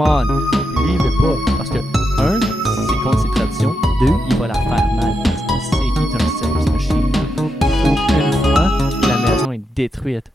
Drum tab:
CC |----------------|----------------|----------------|----------------|
HH |----------------|x-x-x-x-x-x-x-x-|x-x-x-x-x-x-x-x-|x-x-x-x-x-x-x-x-|
SD |----o-------o---|----o-------o---|----o-------o---|----o-------o---|
BD |o-------o-------|o---------o-----|o-------o-------|o-------o-o-----|

CC |x---------------|
HH |x-xxx-xxx-xxx-xx|
SD |----o-------o---|
BD |o-------o-------|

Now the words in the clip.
on. Puis lui, il veut pas. Parce que, un, c'est contre ses traditions. Deux, il va la faire mal parce qu'il sait qu'il est un sex machine. Il fourre une fois, puis la maison est détruite.